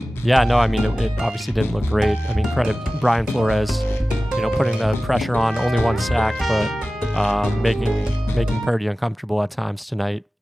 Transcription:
Already playing: D#2
0.15 A#1, high bongo, short guiro
0.36 G#1 G5, high bongo, long guiro
0.57 high bongo, high conga
0.68 G#1
0.77 F5, high bongo, high conga, short guiro, claves
0.98 G#1 D#5, high conga, short guiro
1.18 G#2 F5, high bongo, high conga, long guiro
1.40 high bongo, high conga, claves
1.51 G#1
1.61 high bongo, low bongo, high conga, short guiro
1.81 D2, high bongo, high conga, short guiro
2.02 D#2 G5, high bongo, high conga, long guiro, claves
2.23 high bongo, high conga
2.34 D#2
2.44 F5, high bongo, high conga, short guiro
2.65 D#2 D#5, low conga, short guiro, claves
2.86 D#3 D#5, high bongo, high conga, long guiro
3.07 high bongo, high conga
3.18 D#2
3.27 D#5, high bongo, low bongo, high conga, short guiro, claves
3.48 A#1, high bongo, short guiro
3.69 G#1 C5, high bongo, high conga, long guiro
3.91 high bongo, high conga
4.00 G#1
4.10 A#4, high bongo, high conga, short guiro, claves
4.31 G#1 C5, high conga, short guiro
4.52 G#2, high bongo, high conga, long guiro
4.73 D#5, high bongo, high conga, claves
4.83 G#1
4.93 high bongo, high conga, short guiro
5.15 D#2, high conga, short guiro
5.21 low bongo
5.34 D#2 G4, cowbell, high conga, long guiro
5.56 D#5, high conga
5.77 D#2 G4, cowbell, high conga, short guiro
5.98 D#4 C5, low conga, short guiro
6.08 D#2
6.18 cowbell, high conga, long guiro
6.39 D#2 G4 A#4, high conga
6.60 cowbell, high conga, short guiro
6.81 D#2 G#4 D#5, cowbell, short guiro
7.01 G#1 D#4, cowbell, long guiro
7.24 cowbell, high conga
7.44 G#1 G4, cowbell, high conga, short guiro
7.65 cowbell, high conga, short guiro
7.75 G#1
7.86 G#4, cowbell, high conga, long guiro
8.07 G#1 D#5, high conga
8.28 cowbell, high conga, short guiro
8.48 G#2 A#4, high conga, short guiro

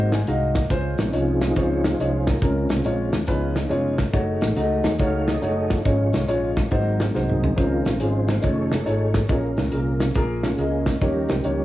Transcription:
Already playing: G#1 G#2 G#3 A#3 C4 D#4 F#4 C5
0.12 G#5, snare, closed hi-hat
0.27 C2 G#3 D#4 F#4 D#5 F5, closed hi-hat
0.55 kick, snare, closed hi-hat
0.70 C#2 C#3 G#3 C#4 F4 C5, kick, closed hi-hat
0.98 A#1 F3 C4 D#4, snare, closed hi-hat
1.13 C2 G#3 C4 C#4 F4 G#4 C#5, closed hi-hat
1.41 snare, closed hi-hat
1.56 C#2 G#3 C#4 F4 G#4 C5 C#5, kick, closed hi-hat
1.84 F4 G#4 C5, snare, closed hi-hat
1.99 C2 G#3 C#4 F4 C#5, closed hi-hat
2.27 F4 A#4, kick, snare, closed hi-hat
2.42 C#2 C#3 G#3 C4 C#4 F4 A#4, kick, closed hi-hat
2.69 C2, snare, closed hi-hat
2.84 A#1 G#3 C#4 F4 C#5, closed hi-hat
3.12 D#2, snare, closed hi-hat
3.27 C#2 C#3 F3 G#3 B3 C#4 D#4 F4 B4, kick, closed hi-hat
3.56 snare, closed hi-hat
3.69 F1 G#3 C#4 F4 C#5, closed hi-hat
3.98 kick, snare, closed hi-hat
4.13 F#1 A3 D#4 F#4 G#4 C#5, kick, closed hi-hat
4.41 A1, snare, closed hi-hat
4.56 C#2 A3 D#4 F#4 D#5, closed hi-hat
4.84 D#2 C#5, snare, closed hi-hat
4.98 C#2 A3 D#4 F#4 A4 C#5 F5, kick, closed hi-hat
5.27 A4 D#5, snare, closed hi-hat
5.42 F#1 A3 D#4 F#4 C#5, closed hi-hat
5.68 F4 G#4 C#5, kick, snare, closed hi-hat
5.85 G#1 G#2 F3 G#3 C#4 F4 C#5, kick, closed hi-hat
6.13 C2, snare, closed hi-hat
6.28 A#1 G#3 C#4 F4 C#5, closed hi-hat
6.56 kick, snare, closed hi-hat
6.71 G#1 G#2 F#3 G#3 A#3 C4 D#4 F#4 C5, kick, closed hi-hat
7.00 C4 D#4 G#4, snare, closed hi-hat
7.14 C2 G#3 D#4 F#4 C5, snare
7.30 mid tom
7.44 floor tom
7.56 C#2 C#3 D#3 F3 G#3 C4 C#4 F4 A#4 C5, kick, closed hi-hat
7.85 A#1, snare, closed hi-hat
7.97 G#1 G#3 C#4 F4 G#4 C#5, closed hi-hat
8.02 F4 G#4 C5
8.28 snare, closed hi-hat
8.42 F1 D#3 A3 C#4 D#4 F4 G#4 A4 C#5, kick, closed hi-hat
8.72 snare, closed hi-hat
8.85 G#1 A3 D#4 F4 C#5, closed hi-hat
9.14 kick, snare, closed hi-hat
9.29 A#1 A#2 A#3 C#4 F4 G#4 A#4 C#5, kick, closed hi-hat
9.57 C#2, snare, closed hi-hat
9.71 C2 A#3 F4 G#4 A#4, closed hi-hat
10.00 C#3 G#3 C4, snare, closed hi-hat
10.14 A#1 A#3 F4 G#4 A#4, kick, closed hi-hat
10.43 C#4 F4 G#4, snare, closed hi-hat
10.58 C#2 A#3 F4 G#4 D#5, closed hi-hat
10.86 kick, snare, closed hi-hat
11.01 D#2 D#3 F3 G3 A#3 C#4 D#4 G4 A#4 C#5, kick, closed hi-hat
11.28 C2 C5, snare, closed hi-hat
11.44 C#2 A#3 D#4 G4 C#5, closed hi-hat

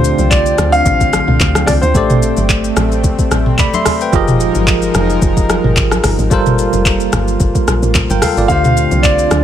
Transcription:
Already playing: D2 D3 A3 C4 D4 F4 G4 C5 G5
0.04 shaker
0.18 C2, high conga, shaker
0.30 D5, kick, clap, shaker
0.46 shaker
0.58 D2, cross-stick, high conga, shaker
0.72 F5, shaker
0.86 A1, kick, low conga, shaker
1.01 kick, shaker
1.13 cross-stick, high conga, shaker
1.28 C2, mid tom
1.40 D2, kick, clap, low conga, shaker
1.55 cross-stick, high conga, shaker
1.66 C2 D5, cross-stick, open hi-hat, high conga, low conga, shaker
1.81 D2 C5, shaker
1.94 A1 A3 C4 G4 A4 C5 D5, kick, shaker
2.10 mid tom, shaker
2.22 shaker
2.37 G1, high conga, shaker
2.49 kick, clap, shaker
2.64 shaker
2.76 A1, cross-stick, high conga, shaker
2.92 shaker
3.04 kick, low conga, shaker
3.19 kick, shaker
3.31 A1, cross-stick, high conga, shaker
3.46 mid tom
3.59 D5 B5, kick, clap, low conga, shaker
3.74 E5 C6, high conga, shaker
3.86 cross-stick, open hi-hat, high conga, low conga, shaker
4.01 B4 G5, shaker
4.12 F1 F3 G#3 D#4 F4 G4 G#4 A#4 D#5, kick, shaker
4.28 mid tom, shaker
4.40 shaker
4.55 G1, high conga, shaker
4.67 kick, clap, shaker
4.82 shaker
4.94 F1, cross-stick, high conga, shaker
5.10 shaker
5.22 F1, kick, low conga, shaker
5.37 kick, shaker
5.49 cross-stick, high conga, shaker
5.64 G1, mid tom
5.77 G#1, kick, clap, low conga, shaker
5.91 cross-stick, high conga, shaker
6.04 G1, cross-stick, open hi-hat, high conga, low conga, shaker
6.19 G#1, shaker
6.30 G1 G3 A#3 F4 A4 A#4 C5, kick, shaker
6.46 mid tom, shaker
6.59 shaker
6.73 F1, high conga, shaker
6.85 kick, clap, shaker
7.00 shaker
7.13 G1, cross-stick, high conga, low conga, shaker
7.28 shaker
7.40 G1, kick, low conga, shaker
7.55 kick, shaker
7.68 A#1, cross-stick, high conga, shaker
7.83 A1, shaker
7.95 A1, kick, clap, low conga, shaker
8.10 G1 A#4 G5, high conga, shaker
8.22 A4 F5, cross-stick, open hi-hat, high conga, low conga, shaker
8.37 G1 F4 D5, shaker
8.48 D2 D3 A3 C4 D4 F4 G4 C5 F5 G5, kick, shaker
8.64 mid tom, shaker
8.77 shaker
8.91 C2, high conga, shaker
9.03 D5, kick, clap, shaker
9.19 shaker
9.31 D2, cross-stick, high conga, shaker

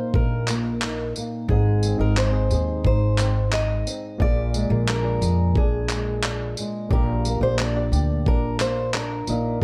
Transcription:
Already playing: A#2 A#3 D#4 F4 A#4 C5 D#5
0.14 A#1 D#4 A#4, kick
0.48 A#3, clap, tambourine
0.82 D#4, clap
1.16 A#3, tambourine
1.48 G#1 G#2 C4 D#4 G#4 D#5, kick
1.83 C4, tambourine
1.97 G#1 C4 D#4 G#4 A#4 D#5
2.17 D#4 C5, clap
2.32 C4 D#4 G#4 D#5
2.50 D#2 G#4, tambourine
2.84 G#1 D#4 C5, kick
3.18 C4, clap, tambourine
3.52 D#4 D#5, clap
3.87 C4, tambourine
4.18 A#1 A#2 A#3 F4 G#4 D5, kick
4.54 G#3, tambourine
4.69 A#1 A#3 F4 G#4 A#4
4.88 D4 A#4, clap
5.02 A#3 F4 G#4 D5
5.21 F2 G#4, tambourine
5.55 A#1 D4 G#4, kick
5.89 G#3, clap, tambourine
6.23 D4, clap
6.57 G#3, tambourine
6.89 A#1 A#2 A#3 D4 G4 A#4 D5, kick
7.25 A#3, tambourine
7.41 A#1 A#3 D4 G4 C5 D5
7.59 D4 D5, clap
7.75 A#3 D4 G4 D5
7.92 D2 G4, tambourine
8.26 A#1 D4 A#4, kick
8.60 A#3 C5, clap, tambourine
8.94 D4 A#4, clap
9.27 A#1 A#2 A#3 D#4 F4 D#5, tambourine

